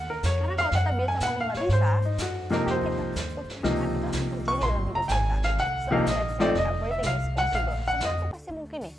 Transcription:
Already playing: D#2
0.10 A#4
0.23 F2 C#5, snare, hi-hat pedal
0.57 F5, snare
0.71 F#2 F#5, brush sweep, snare
1.08 G#5
1.20 A#2 F#5, snare, hi-hat pedal
1.41 F5
1.54 C#5, snare
1.69 G#2 C5, brush sweep, snare
2.05 D#4
2.18 F#4, snare, hi-hat pedal
2.50 C3 F3 A#3 D#4 A#4, snare
2.66 F2, brush sweep, snare
2.71 C5
2.83 D#2
2.99 C2
3.15 D#2, snare, hi-hat pedal
3.48 muted upright bass stroke, snare
3.63 C#2 C3 F3 A#3 D#4, brush sweep, snare
4.12 C2, snare, hi-hat pedal
4.48 C#6
4.61 A#1 C6, brush sweep, snare
4.77 G#1
4.93 F1 A#5
5.08 G#1 G5 G#5, snare, hi-hat pedal
5.43 F5, snare
5.58 C2 F#5, brush sweep, snare
5.91 C3 F3 A#3 D#4 F5
6.06 A#1 D#5, snare, hi-hat pedal
6.40 F3 A3 C4 D#4 D5, snare
6.54 F1 D#5, brush sweep, snare
6.91 E5
7.03 C2 F5, snare, hi-hat pedal
7.37 F#5, snare
7.52 A#1 F5, brush sweep, snare
7.88 F#5
8.00 F2, snare, hi-hat pedal
8.05 D#5

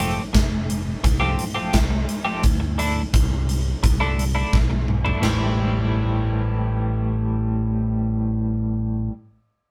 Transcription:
Already playing: F1
0.00 F3 A3 C4 G4, closed hi-hat
0.33 F1, muted clean electric guitar stroke, kick, snare, closed hi-hat
0.70 closed hi-hat
1.04 C2, muted clean electric guitar stroke, kick, closed hi-hat
1.20 F3 A3 C4 G4
1.39 closed hi-hat
1.54 F3 A3 C4 G4
1.73 C2, kick, snare, closed hi-hat
1.90 muted clean electric guitar stroke
2.09 closed hi-hat
2.25 F3 A3 C4 G4
2.43 D2, kick, closed hi-hat
2.60 muted clean electric guitar stroke
2.78 D3 A3 D4 E4, closed hi-hat
3.13 C2, muted clean electric guitar stroke, kick, closed hi-hat
3.49 closed hi-hat
3.83 C2, muted clean electric guitar stroke, kick, closed hi-hat
4.00 D3 A3 D4 E4
4.19 closed hi-hat
4.35 D3 A3 D4 E4
4.53 B1, kick, snare
4.70 muted clean electric guitar stroke, high tom
4.88 mid tom
5.05 D3 A3 D4 E4, floor tom
5.21 A1 A2 E3 G3 C4 E4, snare, floor tom, crash

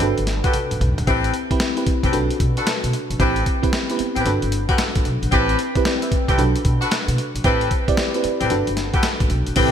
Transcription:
Already playing: D5 G5
0.00 G1 D4 F#4 A4 B4, closed hi-hat
0.18 G1, closed hi-hat
0.27 snare, closed hi-hat
0.44 F#4 G4 A4 B4, kick, closed hi-hat
0.54 closed hi-hat, high tom
0.71 A1, closed hi-hat, mid tom
0.81 B1, closed hi-hat, mid tom
0.98 A#1, closed hi-hat, floor tom
1.07 A1 C4 E4 G4 A4 B4, kick, closed hi-hat
1.24 closed hi-hat
1.34 closed hi-hat
1.51 C4 E4 G4 B4, muted upright bass stroke, kick, closed hi-hat
1.60 snare, closed hi-hat
1.77 C4 E4 G4 B4, closed hi-hat
1.87 muted upright bass stroke, kick, closed hi-hat
2.03 C2 C4 G4 A4 B4, kick, closed hi-hat
2.13 B1 D4 F#4 A4 B4, closed hi-hat
2.31 closed hi-hat
2.40 B2, kick, closed hi-hat
2.57 D4 F#4 A4 B4, closed hi-hat
2.67 snare, closed hi-hat
2.84 B2, closed hi-hat
2.93 closed hi-hat
3.10 A#1, closed hi-hat
3.19 A1 C4 E4 G4 A4 B4, kick, closed hi-hat
3.36 closed hi-hat
3.46 kick, closed hi-hat
3.62 C4 E4 G4 B4, muted upright bass stroke, kick, closed hi-hat
3.73 snare, closed hi-hat
3.90 B3 E4 G4 B4, closed hi-hat
3.97 C4, muted upright bass stroke, closed hi-hat
4.16 A1 C4 G4 A4 B4, closed hi-hat
4.25 G1 D4 F#4 A4 B4, closed hi-hat
4.42 G1, closed hi-hat
4.52 closed hi-hat
4.69 F#4 G4 A4 B4, kick, closed hi-hat
4.78 snare, closed hi-hat
4.95 A1, kick, closed hi-hat
5.05 B1, closed hi-hat
5.22 A#1, closed hi-hat
5.32 A1 C4 E4 G4 A4 B4, kick, closed hi-hat
5.49 closed hi-hat
5.59 closed hi-hat
5.75 C4 E4 G4 B4, muted upright bass stroke, kick, closed hi-hat
5.85 D5 G5, snare, closed hi-hat
6.02 B4 E5, closed hi-hat
6.11 muted upright bass stroke, kick, closed hi-hat
6.28 C2 C4 G4 A4 B4 C5, kick, closed hi-hat
6.38 B1 D4 F#4 A4 B4, closed hi-hat
6.55 closed hi-hat
6.65 B2, kick, closed hi-hat
6.81 D4 F#4 A4 B4, closed hi-hat
6.91 snare, closed hi-hat
7.08 B2, closed hi-hat
7.18 closed hi-hat
7.35 A#1, closed hi-hat
7.44 A1 C4 E4 G4 A4 B4, kick, closed hi-hat
7.61 closed hi-hat
7.71 kick, closed hi-hat
7.88 C4 E4 G4 D5, muted upright bass stroke, kick, closed hi-hat
7.97 snare, closed hi-hat
8.14 C4 E4 G4 B4, closed hi-hat
8.24 muted upright bass stroke, closed hi-hat
8.41 A1 C4 G4 A4 B4, closed hi-hat
8.50 G1 D4 F#4 A4 B4, closed hi-hat
8.67 G1, closed hi-hat
8.77 snare, closed hi-hat
8.94 F#4 G4 A4 B4, kick, closed hi-hat
9.03 snare, closed hi-hat
9.20 A1, kick, closed hi-hat
9.30 B1, closed hi-hat
9.47 A#1, closed hi-hat
9.56 A1 C3 A3 C4 E4 G4 A4 B4, kick, closed hi-hat, crash, cowbell

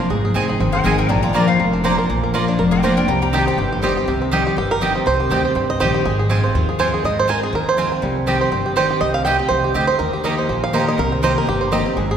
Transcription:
Already playing: C5
0.00 D4
0.10 G#1 G#2 G#4
0.25 G#4
0.34 F1 G#3 C4 D#4 G#4 D#5 G#5
0.49 D#4 G#4
0.60 G1 D#3 C4
0.72 A#4 C5 G5
0.84 G#1 G#3 C4 D#4 G#4 A#4 D#5 G5 G#5
0.98 C4 A#4 G5
1.09 A#1 A#2 D4 D5 A#5
1.22 F4 D5 A#5
1.33 F3 A#3 D4 F4 A#4 D5 A#5
1.48 C5 F5
1.60 F1 F2 A#4
1.73 D4
1.84 F3 A#3 D4 F4 C5 D5 A#5
1.98 A#4
2.09 A#1 A#2 A#3
2.23 A#4
2.34 F3 A#3 D4 F4 D5 A#5
2.48 D4
2.58 F1 F2 A#4
2.71 F4 A#4 G5
2.83 F3 A#3 D4 F4 A#4 C5 D5 G5 A#5
2.97 D4 A#4 G5
3.08 C2 C3 G3 G5 A#5
3.22 G4 G5 A#5
3.33 D#3 G3 C4 G4 D#5 G5 A#5
3.47 C4 G5
3.58 G1 G2 G4
3.73 G4
3.82 D#3 G3 C4 G4 C5 D#5 G5
3.96 C4 G4
4.07 C2 C3 G4
4.22 C4
4.32 D#3 G3 C4 D#4 G4 D#5 G5
4.47 G4
4.56 G1 G2 G4
4.71 A#4
4.81 D#3 G3 C4 G4 D#5 G5
4.95 C4
5.06 C2 C3 C5
5.20 G4
5.30 D2 D#3 G3 C4 G4 D#5 G5
5.44 C4 G4 C5
5.55 C2 G2 C4
5.70 D#5
5.80 A#1 D#3 G3 C4 G4 C5 D#5 G5
5.94 G4
6.05 G#1 G#3 G#4
6.19 G#4
6.29 G#3 C4 F4 C5 G#5
6.43 C4 F4 C5
6.54 D#2 D#3 F4
6.69 G#4
6.79 G#3 C4 F4 C5 G#5
6.94 G#4
7.04 G#1 G#3 D#5
7.19 C5
7.28 G#3 C4 F4 A#4 C5 G#5
7.43 G#4
7.53 D#2 D#3 A#4
7.69 C5
7.77 G#3 C4 F4 C5 G#5
7.92 C4
8.02 C2 C3 G3
8.26 D#3 G3 C4 G4 D#5 G5
8.41 C5
8.51 G1 G2 C4
8.66 G4
8.76 D#3 G3 C4 G4 C5 D#5 G5
8.90 G4
9.01 C2 C3 D#5
9.14 F5
9.25 D#3 G3 C4 G4 D#5 G5
9.38 C4 G4
9.49 C2 C3 C5
9.64 G4
9.74 D2 D3 C4 G4 D#5 G5
9.87 C5
9.99 D#2 D#3 A#4
10.13 G4
10.24 D#3 A#3 D#4 G4 D#5 A#5
10.38 C5
10.49 A#1 A#2 G4
10.64 F5
10.73 D#3 A#3 D#4 G4 C5 D#5 A#5
10.88 D#5
10.98 C2 C3 A#4
11.12 C4
11.22 D#3 A#3 C4 G4 C5 D#5 A#5
11.38 A#4
11.47 G1 G2 G4
11.61 C5
11.71 D#3 A#3 C4 G4 D#5 A#5
11.85 C4 G4
11.96 G#1 G#2 G#4
12.11 G#4

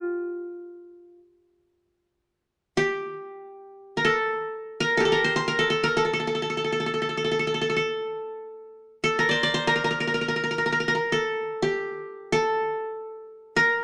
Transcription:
Already playing: F4 G4
2.77 G4
3.97 A#4
4.05 A4
4.80 A#4
4.97 G4 A4
5.05 A4
5.12 A#4
5.24 C5
5.36 C5
5.48 A#4
5.59 A4
5.70 A4
5.84 A#4
5.97 A4
6.05 A4
6.13 A4
6.20 A4
6.27 A4
6.35 A4
6.42 A4
6.50 A4
6.57 A4
6.64 A4
6.72 A4
6.80 A4
6.86 A4
6.94 A4
7.02 A4
7.09 A4
7.17 A4
7.24 A4
7.31 A4
7.39 A4
7.47 A4
7.54 A4
7.61 A4
7.70 A4
7.76 A4
9.04 A4
9.19 A#4
9.29 C5 D5
9.43 D5
9.54 C5
9.67 A#4
9.76 A#4
9.84 A#4
9.91 A#4
10.00 A#4
10.07 A#4
10.14 A#4
10.21 A#4
10.28 A#4
10.36 A#4
10.44 A#4
10.51 A#4
10.58 A#4
10.66 A#4
10.72 A#4
10.80 A#4
10.88 A#4
10.95 A#4
11.12 A4
11.62 G4
12.32 A4
13.56 A#4

